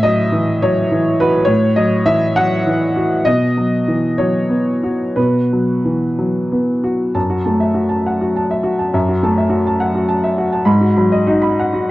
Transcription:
Already playing: A2 E5
0.03 F#3 D#5
0.32 E3
0.62 F#3 C#5
0.92 E3
1.20 F#4 B4
1.45 A2 C#5
1.76 F#3 D#5
2.06 E3 E5
2.36 F#3 F#5
2.67 E3
2.96 F#4
3.25 B2 D#5
3.57 F#3
3.88 E3
4.18 F#3 C#5
4.49 B3
4.83 F#4
5.16 B2 B4
5.53 F#3
5.85 E3
6.19 F#3
6.52 B3
6.84 F#4
7.15 F#2 A5
7.30 F#4
7.45 A3 A5
7.60 E5
7.74 F#4
7.89 A5
8.06 F#5
8.21 F#4
8.36 A5
8.51 E5
8.63 F#4
8.79 A5
8.94 F#2 E5
9.09 F#4
9.23 A3 A5
9.38 E5
9.50 F#4
9.67 A5
9.80 F#5
9.95 F#4
10.09 A5
10.24 E5
10.38 F#4
10.53 A5
10.65 G#2 B5
10.81 F#4
10.97 F#3 B5
11.12 D#5
11.27 D#4 F#4
11.42 B5
11.59 F#5
11.73 F#4

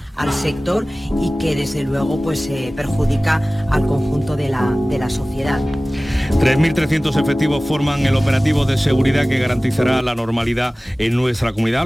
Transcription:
0.21 C#2
1.10 G#3 C#4 E4
1.98 G#3 C#4 E4
2.88 G#1
3.73 G#3 C4 F#4
4.59 G#3 C4 F#4
5.44 C#2
6.29 G#3 C#4 E4
7.14 G#3 C#4 E4
8.01 G#1
8.89 A3 C4 F#4
9.78 A3 C4 F#4

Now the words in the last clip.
al sector y que desde luego pues, eh, perjudica al conjunto de la, de la sociedad. 3.300 efectivos forman el operativo de seguridad que garantizará la normalidad en nuestra comunidad.